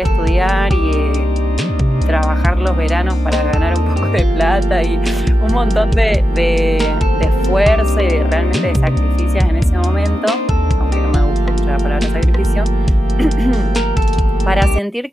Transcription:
Already playing: pipe organ F3 A3 A#3 G4
0.05 808-style bass G1, clean electric guitar A4, kick, closed hi-hat
0.27 808-style bass G1, kick, closed hi-hat
0.49 closed hi-hat
0.71 808-style bass C2, pipe organ C4 D4 D#4, clean electric guitar G4, kick, closed hi-hat
0.93 closed hi-hat
1.14 closed hi-hat
1.36 closed hi-hat
1.58 808-style bass G3, snare, closed hi-hat
1.69 808-style bass C2
1.79 808-style bass C3, kick, closed hi-hat
2.01 808-style bass C2, closed hi-hat
2.23 closed hi-hat
2.45 808-style bass C2, kick, closed hi-hat
2.67 closed hi-hat
2.88 closed hi-hat
3.10 open hi-hat
3.32 clean electric guitar C5, snare, closed hi-hat
3.53 808-style bass D#2, clean electric guitar A4, kick, closed hi-hat
3.76 closed hi-hat
3.96 808-style bass G2, clean electric guitar G4, closed hi-hat
4.18 808-style bass G1, pipe organ F3 A3 A#3 G4, clean electric guitar F4, kick, closed hi-hat, swell
4.41 closed hi-hat
4.62 closed hi-hat
4.84 closed hi-hat
5.06 snare, closed hi-hat
5.27 808-style bass A#1, kick, closed hi-hat
5.49 808-style bass G1, closed hi-hat
5.71 closed hi-hat
5.92 808-style bass G1, kick, closed hi-hat
6.14 808-style bass G1, kick, closed hi-hat
6.36 closed hi-hat
6.58 closed hi-hat
6.79 clean electric guitar A#4, snare, closed hi-hat
7.01 808-style bass G1, clean electric guitar A4, kick, closed hi-hat
7.23 808-style bass G1, kick, closed hi-hat
7.44 closed hi-hat
7.66 808-style bass C2, pipe organ A#3 C4 D4 D#4, clean electric guitar G4, kick, closed hi-hat
7.88 closed hi-hat
8.00 cross-stick
8.10 closed hi-hat
8.32 closed hi-hat
8.53 808-style bass G3, snare, closed hi-hat
8.64 808-style bass C2
8.75 808-style bass C3, kick, closed hi-hat
8.87 cross-stick
8.97 808-style bass C2, closed hi-hat
9.19 closed hi-hat
9.40 808-style bass C2, kick, closed hi-hat
9.62 808-style bass D#2, kick, closed hi-hat
9.84 closed hi-hat
10.06 closed hi-hat
10.27 clean electric guitar C5, snare, closed hi-hat
10.49 808-style bass D#2, clean electric guitar A4, kick, closed hi-hat
10.71 808-style bass C2, kick, closed hi-hat
10.92 clean electric guitar G4, closed hi-hat
11.14 808-style bass G1, pipe organ F3 A3 G4, clean electric guitar F4, kick, closed hi-hat
11.36 closed hi-hat
11.48 cross-stick
11.58 closed hi-hat
11.79 closed hi-hat
12.01 snare, closed hi-hat
12.23 808-style bass A#1, kick, closed hi-hat
12.34 cross-stick
12.45 808-style bass G1, closed hi-hat
12.66 closed hi-hat
12.88 808-style bass G1, kick, closed hi-hat
13.10 closed hi-hat
13.31 closed hi-hat
13.53 open hi-hat
13.75 clean electric guitar A#4, snare, closed hi-hat
13.97 808-style bass G1, clean electric guitar A4, kick, closed hi-hat
14.02 closed hi-hat
14.08 closed hi-hat
14.13 closed hi-hat
14.18 808-style bass G1, kick, closed hi-hat
14.40 closed hi-hat
14.62 808-style bass C2, pipe organ C4 D4 D#4, clean electric guitar G4, kick, closed hi-hat

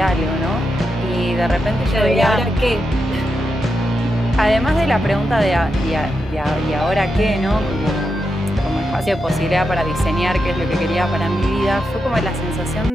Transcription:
0.08 fingered electric bass C1, distorted electric guitar C2 C3, kick, crash
0.43 crash
0.78 fingered electric bass A#1, distorted electric guitar A#2 A#3, snare, crash
1.14 crash
1.49 fingered electric bass C1, distorted electric guitar C2 C3, kick, crash
1.85 fingered electric bass F#1, distorted electric guitar F#2 F#3, kick, crash
2.21 snare, crash
2.56 fingered electric bass D#1, distorted electric guitar D#2 D#3, kick, crash
2.91 fingered electric bass C1, distorted electric guitar C2 C3, kick, crash
3.27 crash
3.62 fingered electric bass A#1, distorted electric guitar A#2 A#3, snare, crash
3.98 crash
4.33 fingered electric bass C1, distorted electric guitar C2 C3, kick, crash
4.68 fingered electric bass F#1, distorted electric guitar F#2 F#3, kick, crash
5.03 fingered electric bass C#1, distorted electric guitar C#2 C#3, high tom
5.40 snare
5.56 floor tom
5.73 fingered electric bass C1, distorted electric guitar C2 C3, kick, crash
6.09 fingered electric bass C1, distorted electric guitar C2
6.45 fingered electric bass D#1, distorted electric guitar D#2 D#3, snare, open hi-hat
6.64 snare
6.80 lead electric guitar G5
6.98 lead electric guitar F5
7.15 fingered electric bass G1, distorted electric guitar G2 G3, lead electric guitar D#5, kick, open hi-hat
7.35 lead electric guitar F5
7.51 fingered electric bass C1, distorted electric guitar C2 C3, lead electric guitar C5, kick
7.70 lead electric guitar A#4
7.85 fingered electric bass G1, distorted electric guitar G2 G3, lead electric guitar C5, snare, open hi-hat
8.57 fingered electric bass C1, distorted electric guitar C2 C3, lead electric guitar F5, kick, open hi-hat
8.92 fingered electric bass C1, distorted electric guitar C2
9.28 fingered electric bass D#1, distorted electric guitar D#2 D#3, lead electric guitar D#5, snare, open hi-hat
9.48 snare
9.64 lead electric guitar C5
10.00 fingered electric bass G1, distorted electric guitar G2 G3, lead electric guitar C5, kick, open hi-hat
10.36 fingered electric bass C1, distorted electric guitar C2 C3, kick
10.72 fingered electric bass G1, distorted electric guitar G2 G3, snare, open hi-hat
11.42 fingered electric bass C1, distorted electric guitar C2 C3, kick, crash
11.76 fingered electric bass C1, distorted electric guitar C2
12.13 fingered electric bass D#1, distorted electric guitar D#2 D#3, snare, open hi-hat
12.85 fingered electric bass G1, distorted electric guitar G2 G3, kick, open hi-hat

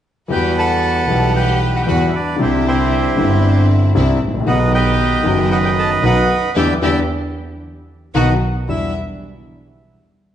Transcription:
0.28 grand piano E2 E3 G3 B3 F#4, double bass E2, string section G3 E4 F#4, violin G4, bandoneon B4 G5
0.57 violin A4, bandoneon F#5 A5
1.07 double bass B1, grand piano B1 B2 E3 G3 B3, string section G3 E4 G4
1.12 grand piano G4
1.36 violin G4, bandoneon B4 G5
1.76 violin F#4, bandoneon F#5
1.83 grand piano E3, violin G4, bandoneon G5
1.87 grand piano E2 G3 B3 F#4, double bass E2, string section G3 E4 F#4, violin F#4, bandoneon F#5
2.07 violin E4, bandoneon E5
2.14 violin D4, bandoneon D5
2.36 grand piano C2 C3 D3 G3 C4, double bass C2, string section C4 D4 E4
2.41 violin C4, grand piano E4, bandoneon E4 G4 C5
2.67 violin C4, bandoneon E4 G4 C5
3.16 double bass G1, grand piano G1 G2 D3 G3 C4, string section C4 D4 E4
3.20 grand piano E4
3.95 grand piano C2 C3 D3 G3 C4 E4, double bass C2, string section C4 D4 E4
4.21 double bass A1
4.28 grand piano G#1
4.34 grand piano A1
4.41 grand piano A#1
4.46 double bass B1, grand piano B1 B2 D#3 B3 D#4, string section D#3 B3 D#4, violin F#4, bandoneon B4 D#5 F#5
4.73 violin G4, bandoneon B4 D#5 G5
5.23 double bass F#1, grand piano F#1 F#2 D#3 F#3 B3, string section F#3 B3 D#4
5.27 grand piano F#4
5.50 violin F#4, bandoneon B4 D#5 F#5
5.64 violin G4, bandoneon G5
5.78 violin A4, bandoneon A5
6.02 double bass B1, grand piano B1 B2 D#3 F#3 B3 F#4, string section F#3 B3 D#4, violin B4, bandoneon F#5 B5
6.06 bandoneon D#5
6.55 double bass E2, grand piano D3 E3 G3, string section B3 D4 E4, violin G4, bandoneon D5 E5 G5
6.81 double bass E2, grand piano D3 E3 G3, string section B3 D4 E4, violin G4, bandoneon D5 E5 G5
8.14 double bass B1, grand piano B2 D#3 F#3, string section B3 D#4 F#4, violin F#4, bandoneon B4 D#5 F#5
8.69 double bass E2, grand piano E2 G3 D4 E4, string section G3 D4 E4, violin E5, bandoneon E6

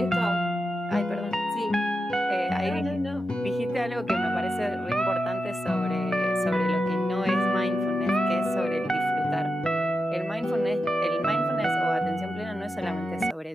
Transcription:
Already playing: steel-string acoustic guitar F#2 B3 F#4, pedal steel guitar E5
0.12 steel-string acoustic guitar F3, pedal steel guitar F5
0.91 steel-string acoustic guitar G#3 B4
1.31 steel-string acoustic guitar C#4, pedal steel guitar A#5
1.70 steel-string acoustic guitar G#3
1.74 pedal steel guitar G#5
2.10 steel-string acoustic guitar B4, pedal steel guitar F#5
2.49 steel-string acoustic guitar F#2
3.29 steel-string acoustic guitar B2 B4
3.69 steel-string acoustic guitar C#4
4.08 steel-string acoustic guitar F#2 A#3 C#4 F#4 A#4, pedal steel guitar F#5
4.88 steel-string acoustic guitar B2, pedal steel guitar E5
5.67 steel-string acoustic guitar F#3 F#4
6.12 pedal steel guitar D5
6.45 steel-string acoustic guitar F#3
6.52 pedal steel guitar B4
6.86 steel-string acoustic guitar F#4
7.25 steel-string acoustic guitar B2 G3 B3 F#4, pedal steel guitar D5
8.05 steel-string acoustic guitar G3 F#4, pedal steel guitar E5
8.45 steel-string acoustic guitar B3
8.67 pedal steel guitar D5
8.85 steel-string acoustic guitar C#3
8.90 pedal steel guitar F#5
9.24 steel-string acoustic guitar D3
9.63 steel-string acoustic guitar E3, pedal steel guitar E5
10.43 steel-string acoustic guitar B3 G4
10.83 steel-string acoustic guitar E4
10.87 pedal steel guitar D5
11.23 steel-string acoustic guitar D3, pedal steel guitar E5
11.63 steel-string acoustic guitar E3, pedal steel guitar F#5
12.01 steel-string acoustic guitar F#2
12.81 steel-string acoustic guitar F#3 A#4
13.20 steel-string acoustic guitar A#3, pedal steel guitar F#5

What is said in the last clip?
esto... Ay, perdón. Sí. Eh, ahí dijiste, algo que me parece re importante sobre, sobre lo que no es mindfulness, que es sobre el disfrutar. El mindfulness, el mindfulness o atención plena no es solamente sobre